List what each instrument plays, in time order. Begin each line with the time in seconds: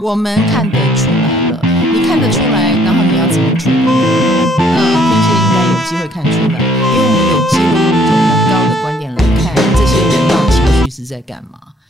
0.37 distorted electric guitar A2 E3 A3
0.54 muted distorted electric guitar stroke
0.73 distorted electric guitar C3 G3 C4
1.08 distorted electric guitar A2 E3 A3
1.27 distorted electric guitar E3 B3 E4
1.45 muted distorted electric guitar stroke
1.63 distorted electric guitar F3 C4 F4
1.82 distorted electric guitar E3 B3 E4
2.18 distorted electric guitar A2 E3 A3
2.36 distorted electric guitar D3 A3 D4
2.74 distorted electric guitar A2 E3 A3
2.92 distorted electric guitar F3 C4 F4
3.10 distorted electric guitar C3 G3 C4
3.30 distorted electric guitar A2 E3 A3
3.48 muted distorted electric guitar stroke
3.65 distorted electric guitar C3 G3 C4
3.87 harmonica C5
4.02 distorted electric guitar A2 E3 A3
4.21 distorted electric guitar E3 B3 E4
4.40 muted distorted electric guitar stroke
4.58 distorted electric guitar F3 C4 F4, harmonica A4
4.76 distorted electric guitar E3 B3 E4, harmonica G4
4.96 harmonica E4
5.12 distorted electric guitar A2 E3 A3
5.31 distorted electric guitar A2 E3
5.50 distorted electric guitar B2 F#3 B3
6.24 distorted electric guitar A2 E3 A3
6.41 muted distorted electric guitar stroke
6.59 distorted electric guitar C3 G3 C4
6.83 harmonica C5
6.96 distorted electric guitar A2 E3 A3
7.14 distorted electric guitar E3 B3 E4
7.34 muted distorted electric guitar stroke
7.52 distorted electric guitar F3 C4 F4
7.57 harmonica A4
7.71 distorted electric guitar E3 B3 E4, harmonica G4
7.92 harmonica A4
8.10 distorted electric guitar A2 E3 A3
8.28 distorted electric guitar A2 E3
8.46 distorted electric guitar B2 F#3 B3
9.16 distorted electric guitar A2 E3 A3, transistor combo organ E4 A4 C5, kick, closed hi-hat
9.38 muted distorted electric guitar stroke, closed hi-hat
9.54 distorted electric guitar C3 G3 C4, transistor combo organ C4 G4 C5, snare, closed hi-hat
9.74 harmonica C5, kick, closed hi-hat
9.92 distorted electric guitar A2 E3 A3, transistor combo organ C4 E4 A4, closed hi-hat
10.10 distorted electric guitar E3 B3 E4, closed hi-hat
10.29 transistor combo organ C4 E4 A4, muted distorted electric guitar stroke, snare, closed hi-hat
10.48 distorted electric guitar F3 C4 F4, harmonica A4, kick, closed hi-hat
10.66 distorted electric guitar E3 B3 E4, transistor combo organ B3 E4 B4, harmonica G4, kick, closed hi-hat